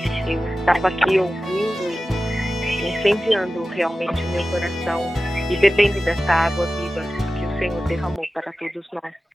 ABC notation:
X:1
M:6/8
L:1/16
Q:3/8=59
K:Amix
V:1 name="Fiddle"
z8 c2 B2 | B8- B2 z2 | [K:Emix] B4 f2 e4 e2 | d6 z6 |]
V:2 name="Twelve-string acoustic guitar"
[A,,E,A,B,A] [A,B,A]2 [A,B,A] [E,A,B,A]2 [A,,E,A,B,A] [A,B,A]2 [A,B,A] [E,A,B,A]2 | [A,,E,A,B,A] [A,B,A]2 [A,B,A] [E,A,B,A]2 [A,,E,A,B,A] [A,B,A]2 [A,B,A] [E,A,B,A]2 | [K:Emix] [E,,B,,E,G,B,G]3 [E,G,B,G] [E,G,B,G] [E,G,B,G] [E,,B,,E,G,B,G]3 [E,G,B,G] [E,G,B,G] [E,G,B,G] | [D,A,DF]3 [A,DF] [D,A,DF] [A,DF] [D,A,DF]3 [A,DF] [D,A,DF] [A,DF] |]
V:3 name="Clean electric guitar"
[A,,E,A,B,A]12 | [A,,E,A,B,A]12 | [K:Emix] [E,,B,,E,G,B,G]6 [E,,B,,E,G,B,G]6 | [D,A,DF]6 [D,A,DF]6 |]
V:4 name="Picked electric bass" clef=bass
A,,,6 E,,6 | A,,,6 E,,6 | [K:Emix] E,,6 B,,,4 B,,,2 | D,,6 A,,,4 _E,,2 |]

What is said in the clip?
Eu estava aqui ouvindo e incendiando realmente o meu coração e bebendo desta água viva que o Senhor derramou para todos nós.